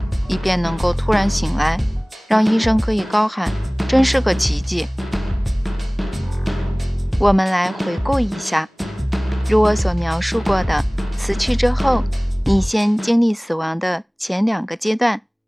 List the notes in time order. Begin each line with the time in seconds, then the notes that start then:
Already playing: F1
0.12 kick, open hi-hat, shaker
0.30 snare, shaker
0.45 open hi-hat, shaker
0.65 snare
0.79 F1, open hi-hat, shaker
0.97 shaker
1.12 snare, open hi-hat, shaker
1.45 open hi-hat, shaker
1.64 shaker
1.79 F1, kick, open hi-hat, shaker
2.11 open hi-hat, shaker
2.30 snare, shaker
2.45 snare, open hi-hat, shaker
2.64 kick
2.79 kick, open hi-hat, shaker
2.97 snare, shaker
3.12 open hi-hat, shaker
3.46 G#1, snare, open hi-hat, shaker
3.64 C2, shaker
3.79 snare, open hi-hat, shaker
3.99 snare
4.12 open hi-hat, shaker
4.31 snare, shaker
4.46 kick, open hi-hat, shaker
4.64 closed hi-hat
4.79 open hi-hat, shaker
4.98 snare, shaker
5.12 F1, snare, open hi-hat, shaker
5.31 kick
5.46 kick, open hi-hat, shaker
5.65 snare, shaker
5.79 open hi-hat, shaker
5.99 snare
6.13 F1, open hi-hat, shaker
6.32 shaker
6.46 snare, open hi-hat, shaker
6.80 open hi-hat, shaker
6.99 shaker
7.12 F1, kick, open hi-hat, shaker
7.46 open hi-hat, shaker
7.64 snare, shaker
7.79 snare, open hi-hat, shaker
7.98 kick
8.13 kick, open hi-hat, shaker
8.31 snare, shaker
8.46 open hi-hat, shaker
8.79 G#1, snare, open hi-hat, shaker
8.98 C2, shaker
9.12 snare, open hi-hat, shaker
9.32 snare
9.45 open hi-hat, shaker
9.65 snare, shaker
9.79 kick, open hi-hat, shaker
9.97 closed hi-hat
10.11 open hi-hat, shaker
10.31 snare, shaker
10.45 F1, snare, open hi-hat, shaker
10.64 kick
10.78 kick, open hi-hat, shaker
10.98 snare, shaker
11.12 open hi-hat, shaker
11.32 snare
11.46 F1, open hi-hat, shaker
11.65 shaker
11.79 snare, open hi-hat, shaker
12.12 open hi-hat, shaker
12.31 shaker
12.46 F1, kick, open hi-hat, shaker
12.79 open hi-hat, shaker
12.97 snare, shaker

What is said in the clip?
以便能够突然醒来，让医生可以高喊：“真是个奇迹。”我们来回顾一下，如我所描述过的，死去之后，你先经历死亡的前两个阶段。